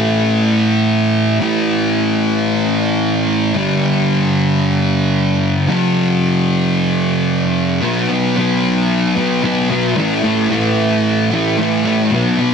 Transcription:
Already playing: A2 E3 A3
1.39 A2 E3 A3
3.54 G2 D3 G3
5.68 F#2 C#3 F#3
7.82 B2 F#3 B3
8.09 F#3 B3
8.36 B2 F#3 B3
9.15 F#3 B3
9.43 B2 F#3 B3
9.70 F#3 B3
9.96 A2 E3 A3
10.23 E3 A3
10.50 A2 E3 A3
11.31 E3 A3
11.58 A2 E3 A3
11.84 E3 A3
12.11 B2 F#3 B3
12.38 F#3 B3

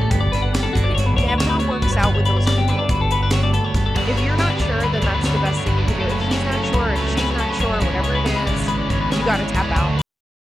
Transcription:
Already playing: D3 A4
0.00 A3 A4
0.10 G1 G2 B3 G4, kick, closed hi-hat
0.21 D5
0.32 G1 D4 B4, snare, closed hi-hat
0.42 F#5
0.53 B3 D5, snare, closed hi-hat
0.63 A4
0.73 G1 D3 D4 F#4, kick, closed hi-hat
0.84 D5
0.95 G1 C#5, snare, closed hi-hat
0.99 F#4
1.06 B4
1.17 D2 D4 C#5, kick, closed hi-hat
1.28 B4
1.38 D2 F#4 C#5, snare, closed hi-hat
1.49 B4
1.59 B3 C#5, closed hi-hat
1.71 F#4
1.82 G1 G2 B3 B4, kick, closed hi-hat
1.93 C#5
2.03 G1 G2 B3 B4, kick, closed hi-hat
2.15 C#5
2.25 D4 B4, closed hi-hat
2.37 C#5
2.47 B3 D5, snare, closed hi-hat
2.58 G4
2.68 D3 D4 B4, closed hi-hat
2.79 D5
2.89 G1 F#4 B4, kick, closed hi-hat
3.01 A4
3.11 B3 B4, closed hi-hat
3.23 D4 B4
3.31 D2 F#4 C#5, snare, closed hi-hat
3.43 D5
3.54 B3 A4, closed hi-hat
3.65 C#5
3.74 G1 G2 B3 A4, kick, snare, closed hi-hat
3.86 A4
3.95 G1 G2 D3 G3 B3 D4 F#4 D5, kick, crash
4.08 B4
4.15 D3 G3 B3 D4 C#5, closed hi-hat
4.29 B4
4.37 G2 D3 G3 B3 D4 G4, snare, closed hi-hat
4.50 B4
4.57 D2 B3 D4, kick, closed hi-hat
4.61 G3 D5
4.72 C#5
4.80 D3 B4, closed hi-hat
4.94 D5
5.00 D2 G3 B3 D4 C#5, kick, closed hi-hat
5.14 B4
5.22 D3 G3 B3 D4 C#5, snare, closed hi-hat
5.36 B4
5.45 D4 D5, closed hi-hat
5.57 C#5
5.65 G1 G2 D3 G3 B3 D4 F#4 B4, kick, closed hi-hat
5.78 D5
5.86 F#1 F#2 C#3 F#3 A3 C#4 E4 C#5, kick, closed hi-hat
5.90 C#4
6.01 A4
6.08 F#3 A3 C#4 B4, closed hi-hat
6.22 A4
6.31 F#2 C#3 F#3 A3 C#4 C#5, snare, closed hi-hat
6.42 B4
6.52 A3 C#4 A4, closed hi-hat
6.56 F#3
6.64 C#5
6.73 C#2 F#3 B4, kick, closed hi-hat
6.85 A4
6.95 A3 C#4 B4, snare, closed hi-hat
6.99 F#3
7.07 C#5
7.17 C#3 F#3 A3 C#4 B4, snare, closed hi-hat
7.30 C#5
7.38 B3 A4, closed hi-hat
7.49 C#4 B4
7.58 F#1 F#2 C#3 F#3 A3 C#4 F#4 C#5, kick, closed hi-hat
7.73 A4
7.80 C#2 C#3 E3 G#3 B3 C#4 E4 C#5, kick, closed hi-hat
7.84 G#4
7.93 B4
8.02 E3 G#3 C#4 C#5, closed hi-hat
8.15 B4
8.23 C#3 E3 G#3 C#4 G#4, snare, closed hi-hat
8.27 E4
8.36 B4
8.45 G#1 E3 G#3 B3 C#4 D5, kick, closed hi-hat
8.58 C#5
8.67 G#3 B4, closed hi-hat
8.78 D5
8.89 G#1 E3 G#3 B3 C#4 C#5, kick, closed hi-hat
9.01 B4
9.10 C#3 E3 G#3 C#4 C#5, snare, closed hi-hat
9.22 B4
9.32 E4 D5, snare, closed hi-hat
9.43 C#5
9.53 C#2 C#3 E3 G#3 C#4 G#4 B4, kick, closed hi-hat
9.64 D5
9.73 D2 D3 F#3 A3 D4 F#4 C#5, kick, closed hi-hat
9.86 A4
9.95 D3 A3 D4 B4

